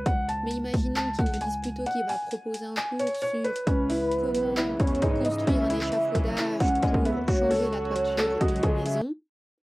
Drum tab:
HH |x-----x-----x-----x-----x-----x-x-x-x-----x-----|x-----o-----x-----x-----x-----x-x-x-x-----x--x--|x-----o-----x-----x-----x-----x-x-x-x-----x-----|x-----x-----x-----x-----x-----x-x-x-x-----x-----|
CP |------------------------x-----------------------|------------------------x-----------------------|------------------------x-----------------------|---------x--------------x-----------------------|
BD |o-----------------o-----------o-----------------|------------------------------------------------|o-----------------------------o-----o-----------|o-----------------o-----------o-----o--o--------|

HH |x-----o-----x-----x-----x-----x-x-x-x-----x-----|
CP |------------------------x-----------------------|
BD |o-----------------------------o-----o-----------|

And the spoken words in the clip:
Mais imaginons qu'il me dise plutôt qu'il va proposer un cours sur comment construire un échafaudage pour changer la toiture d'une maison.